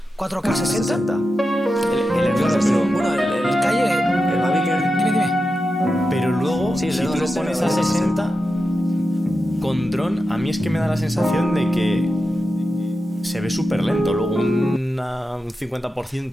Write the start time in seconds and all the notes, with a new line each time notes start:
0.44 C#2 G#3 C4
0.48 D#4 F4
1.20 muted fingered electric bass stroke
1.39 C#5
1.66 A#4
1.83 muted fingered electric bass stroke
2.10 F2 C5
2.23 G#3 A#3
2.27 A#1 C#4 F4 C#5
2.45 D#5
2.54 C#5
3.00 F5
3.18 D#5
3.44 C#2 F5
3.61 C#2
3.90 F5
4.01 D#2 F3 A#3
4.06 F3 F#3 C#4 F#5
4.51 muted fingered electric bass stroke
4.78 C#2
5.80 F#3 B3
5.85 G#1 C4 E4
6.29 muted fingered electric bass stroke
6.57 F#1
7.60 E3 G#3
7.64 C#2 F3 C4 D#4
8.36 muted fingered electric bass stroke
8.99 muted fingered electric bass stroke
9.26 D#2
10.60 G#1
10.78 A#1
11.18 F3 G#3
11.22 C4 D#4
11.68 muted fingered electric bass stroke
11.95 C2
13.46 muted fingered electric bass stroke
13.74 C#2
13.90 C4 G#4
14.36 G#3 F4
14.62 F3 C#4